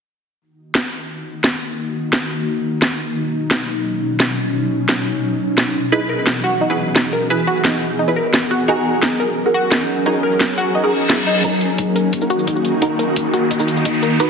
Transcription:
0.41 3.14 D#3 medium
0.41 3.14 A#3 medium
0.41 5.88 D#4 medium
0.41 3.14 F#4 medium
0.75 snare loud
1.44 snare loud
2.13 snare loud
2.82 snare loud
3.16 5.89 B2 medium
3.16 5.89 F#3 medium
3.16 5.89 C#4 medium
3.51 snare loud
4.20 snare loud
4.89 snare loud
5.58 snare loud
5.92 8.65 E3 medium
5.92 8.65 B3 medium
5.92 6.00 D#4 medium
5.92 5.99 E4 loud
5.92 8.65 F#4 medium
5.92 5.99 G#4 medium
5.92 11.40 G#4 medium
5.92 5.99 B4 loud
6.09 6.17 A#4 medium
6.27 snare loud
6.44 6.56 F#4 loud
6.61 6.69 D#4 medium
6.70 6.77 E4 medium
6.70 6.77 G#4 medium
6.70 6.77 B4 medium
6.96 7.03 D#4 medium
6.96 snare loud
7.13 7.21 A#4 medium
7.30 7.37 E4 loud
7.30 7.37 G#4 medium
7.30 7.37 B4 loud
7.47 7.59 F#4 loud
7.65 7.72 D#4 medium
7.65 snare loud
7.99 8.07 D#4 medium
8.08 8.15 E4 medium
8.08 8.15 G#4 medium
8.08 8.15 B4 medium
8.16 8.24 A#4 medium
8.34 snare loud
8.51 8.62 F#4 loud
8.68 11.41 F#3 medium
8.68 11.41 C#4 medium
8.68 8.76 D#4 medium
8.68 8.75 F#4 loud
8.68 8.75 G#4 medium
8.68 11.41 A#4 medium
8.68 8.75 A#4 loud
9.03 9.10 D#4 medium
9.03 snare loud
9.20 9.28 A#4 medium
9.46 9.53 F#4 medium
9.46 9.53 G#4 medium
9.46 9.53 A#4 medium
9.54 9.66 F#4 loud
9.71 9.79 D#4 medium
9.71 snare loud
10.06 10.14 D#4 medium
10.06 10.13 F#4 medium
10.06 10.13 G#4 medium
10.06 10.13 A#4 loud
10.23 10.31 A#4 medium
10.40 snare loud
10.58 10.69 F#4 loud
10.75 10.83 D#4 medium
10.75 reverse cymbal medium
10.84 10.91 F#4 medium
10.84 10.91 G#4 medium
10.84 10.91 A#4 medium
11.09 11.17 E4 medium
11.09 snare loud
11.27 11.34 D#4 loud
11.44 14.17 D#3 medium
11.44 14.17 A#3 medium
11.44 11.52 D#4 medium
11.44 11.51 D#4 loud
11.44 14.29 D#4 medium
11.44 14.17 F#4 medium
11.44 11.51 F#4 medium
11.44 11.51 A#4 loud
11.44 kick loud
11.44 closed hi-hat medium
11.44 riser medium
11.44 shaker soft
11.61 closed hi-hat medium
11.78 11.86 D#4 medium
11.78 kick loud
11.78 closed hi-hat loud
11.78 shaker medium
11.96 12.03 A#4 medium
11.96 closed hi-hat medium
12.13 kick loud
12.13 closed hi-hat medium
12.13 shaker soft
12.22 12.28 D#4 medium
12.22 12.28 F#4 medium
12.22 12.28 A#4 medium
12.22 shaker medium
12.30 12.42 F#4 loud
12.30 closed hi-hat medium
12.39 shaker medium
12.47 12.55 D#4 medium
12.47 kick medium
12.47 closed hi-hat medium
12.47 shaker soft
12.56 shaker soft
12.65 closed hi-hat medium
12.82 12.89 D#4 medium
12.82 12.90 D#4 medium
12.82 12.89 F#4 medium
12.82 12.89 A#4 loud
12.82 kick loud
12.82 closed hi-hat medium
12.82 shaker soft
12.99 13.07 A#4 medium
12.99 closed hi-hat medium
13.16 kick medium
13.16 closed hi-hat medium
13.16 shaker soft
13.34 13.45 F#4 loud
13.34 closed hi-hat medium
13.51 13.59 D#4 medium
13.51 kick medium
13.51 closed hi-hat medium
13.51 shaker soft
13.59 13.66 D#4 medium
13.59 13.66 F#4 medium
13.59 13.66 A#4 medium
13.59 shaker medium
13.68 closed hi-hat medium
13.77 shaker medium
13.85 13.93 D#4 medium
13.85 kick medium
13.85 closed hi-hat medium
13.85 shaker soft
13.94 shaker soft
14.03 14.10 A#4 medium
14.03 closed hi-hat medium
14.20 14.29 B2 medium
14.20 14.29 F#3 medium
14.20 14.29 C#4 medium
14.20 14.27 D#4 loud
14.20 14.27 F#4 medium
14.20 14.27 B4 loud
14.20 kick loud
14.20 closed hi-hat medium
14.20 shaker soft

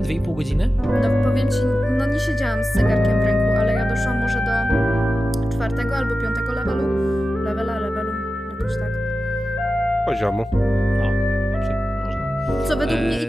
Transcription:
0.00 0.14 G1 medium
0.00 0.83 G3 medium
0.00 0.84 C4 medium
0.00 0.84 F4 medium
0.00 0.84 A4 medium
0.00 0.18 D5 medium
0.18 0.49 A1 medium
0.51 0.81 F1 medium
0.78 2.75 B3 medium
0.78 2.77 D4 soft
0.83 2.73 G#1 medium
0.83 2.78 F4 soft
0.89 2.80 B4 medium
0.89 1.53 C#5 medium
1.52 1.85 B4 medium
1.83 2.84 D5 medium
2.75 4.67 A1 medium
2.75 4.70 G3 medium
2.75 4.72 C4 medium
2.81 4.73 F4 soft
2.81 3.78 D#5 medium
2.86 4.75 A4 medium
3.76 5.39 G5 medium
4.69 6.61 A1 medium
4.69 6.64 A#3 medium
4.69 6.65 C#4 medium
4.69 6.66 E4 medium
4.74 6.67 G4 medium
5.70 6.69 A#4 medium
6.64 8.55 D2 medium
6.64 10.50 G3 soft
6.64 10.51 C4 soft
6.64 10.52 F4 soft
6.64 7.37 G4 medium
6.69 10.55 A4 medium
7.36 8.61 A4 medium
8.60 10.49 A1 medium
8.60 8.65 A#4 soft
8.64 9.60 C5 medium
9.58 10.37 F5 medium
10.52 12.12 G1 medium
10.52 12.47 G3 soft
10.52 12.47 C4 soft
10.52 12.47 F4 soft
10.52 12.47 A#4 soft
10.57 11.55 D5 medium
11.54 13.16 E5 medium
12.17 12.45 C#2 medium
12.47 13.18 F#1 medium
12.47 13.18 G#3 soft
12.47 13.18 C#4 soft
12.47 13.18 F#4 soft
12.47 13.18 A#4 soft

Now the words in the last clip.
2,5 godziny? No powiem ci, no nie siedziałam z zegarkiem w ręku, ale ja doszłam może do czwartego albo piątego levelu. Levela, levelu, jakoś tak. Poziomu. No, na przykład można. Co według mnie Eee.